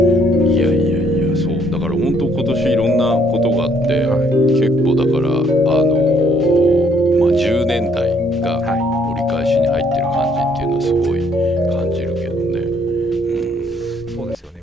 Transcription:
Already playing: F4 C#5
0.00 F#2 F3 A#3
0.08 F#2 F3 A#3
0.17 F3 A#3
0.21 F#2 A#3
0.26 F3
0.31 F#2 A#3 D#4 C5
0.35 F3
0.41 F#2 A#3
0.46 F#2 F3
0.50 A#3
0.58 D#3 F3 G3 C#4 A#4
0.65 D#3 F3 G3 C#4 A#4
0.72 G3 C#4 A#4
0.77 D#3 F3 A#4
0.81 F3 G3 C#4
0.86 D#3 C#4 A#4
0.93 D#3 F3 G3 A#4
0.97 C#4 A#4
1.02 D#3 F3 G3 C#4
1.08 A#4
1.12 D#3 F3 G3 C#4 A#4
1.19 F3 G3 C#4 A#4
1.24 D#3 C#4
1.29 F3 G3 A#4
1.33 D#3
1.38 F3 G3
1.43 D#3 G3
1.50 D#3 F3
1.55 F3 G3
1.62 D#3 G3
1.67 F3
1.72 D#3 F3 G3
1.81 D#3 F3 G3
1.89 D#3 G3 F4 G#4
1.93 F3
2.00 D#3 F3 G3
2.14 A#2 A#4
2.27 C5
2.38 A#3 C#5
2.50 D#5
2.62 A#2 A#4 C#5
2.87 A#3 C5 D#5
3.10 A#2 C#5 F5
3.35 A#3 A#4 D5
3.59 C3
3.71 D#5
3.82 C4 D5
3.94 A#4
4.06 C3 G#4 C5
4.32 C4 D#4 G4
4.54 C3
4.78 C4 F4 G#4
5.02 D#3 G4 A#4
5.26 D#4
5.48 D#3 A#4 C#5
5.71 D#4 A#4 D#5
5.96 D#3 C#5
6.07 C5
6.19 D#4 G4 A#4
6.43 F2 F4 C5
6.50 F4 C5
6.56 F4 C5
6.64 F4 C5
6.68 F3 F4 C5
6.78 F4 C5
6.84 F4 C5
6.91 F2 F4 C5
6.98 F4 C5
7.06 F4 C5
7.12 F4 C5
7.18 F3 F4 C5
7.31 D#5
7.44 F2 C#5
7.57 D#5
7.69 F3 F5
7.82 D#5
7.94 A#2 A#4 C#5
8.18 A#3
8.43 A#2 C#5 F5
8.67 A#3 G5
8.80 A#5
8.92 A#2 F5 G#5
9.18 A#3 C#5 F5
9.44 C#3 C#5
9.55 D#5
9.67 C#4 F5
9.80 G5
9.91 C#3 F5
10.04 G#5
10.14 C#4 D#5 G5
10.36 C#3 F5 G#5
10.61 C#4 F4 G#4
10.84 F2 F4 A#4
11.07 F3
11.32 F2 A#4 C#5
11.56 F3 C5 D#5
11.81 F2 G4 A#4
12.06 F3 G#4 C5
12.25 A#2 D#3 C#4
12.30 F4 A#4
12.37 F4 A#4
12.43 F4 A#4
12.51 F4 A#4
12.58 F4 A#4
12.66 F4 A#4
12.73 F4 A#4
12.80 F4 A#4
12.87 F4 A#4
12.93 F4 A#4
13.01 F4 A#4
13.08 F4 A#4
13.14 F4 A#4
13.22 F4 A#4
13.29 F4 A#4
13.35 F4 A#4
13.43 F4 A#4
13.56 G#4
13.80 A#2 A#4
14.06 A#3
14.17 C5
14.29 C#4 C#5

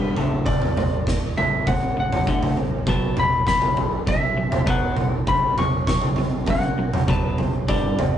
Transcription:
Already playing: E1 G2 D3 G3 B4
0.16 D1 D2 A2 D3, floor tom
0.46 D1 D5, kick, floor tom
0.62 mid tom
0.77 D1 D2 A2, floor tom, mid tom
1.07 D1 D2 A2, kick, snare
1.37 D1 D2 A2 E5, floor tom
1.67 D1 D2 A2 F#5, kick, floor tom
1.96 D1 D2 A2 F#5
2.12 floor tom, mid tom
2.27 D1 D2 A2 D3, kick
2.43 floor tom
2.57 D1 D2, floor tom
2.87 B1 B2 F#3 B3 A5, kick, floor tom
3.17 B1 B2 F#3 B5, floor tom, mid tom
3.47 B1 B2 F#3 B5, kick, snare
3.62 floor tom
3.76 B1 B2 F#3, floor tom
4.07 B1 B2 F#3 E5, kick, floor tom
4.35 B1 B2 F#3
4.52 floor tom, mid tom
4.66 B1 B2 F#3 B3 F#5, kick, mid tom
4.97 B1 F#3, floor tom
5.27 B1 B2 F#3 B5, kick, floor tom
5.58 B1 B2 F#3 C#6, floor tom, mid tom
5.87 B1 B2 F#3 C#6, kick, snare
6.01 floor tom
6.16 B1 B2 F#3, floor tom
6.46 B1 B2 F#3 F#5, kick, floor tom
6.78 B1 B2 F#3
6.94 floor tom, mid tom
7.08 B1 B2 F#3 B3 A5, kick, mid tom
7.38 B1 B2 F#3, floor tom
7.68 G1 G2 D3 G3 D5, kick, floor tom
7.98 G1 G2 D3, floor tom, mid tom

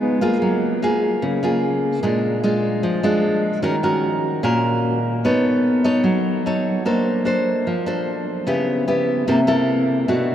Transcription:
Already playing: G#3 B3 D#4 F4
0.21 A#3 F4 G#4
0.42 F#3
0.82 A#3 F4 G#4
1.22 C#3
1.43 A#3 F4 G#4
2.03 A#2 G#3 D4 F4
2.44 G#3 D4 F4
2.83 F3
3.03 G#3 D4 F4
3.62 D#3 C#4 F#4 A#4
3.83 C#4 F#4 A#4
4.43 A#2 C#4 F#4 A#4
5.25 B3 D#4 A4 C#5
5.84 D#4 A4 C#5
6.04 F#3
6.46 D#4 A4 C#5
6.85 A#3 D4 A4 C5
7.25 D4 A4 C5
7.67 F3
7.86 D4 A4 C5
8.47 C#3 B3 E4 G4
8.88 B3 E4 G4
9.28 C3 A#3 E4 A4
9.47 A#3 E4 A4
10.08 B2 A3 D4 F#4

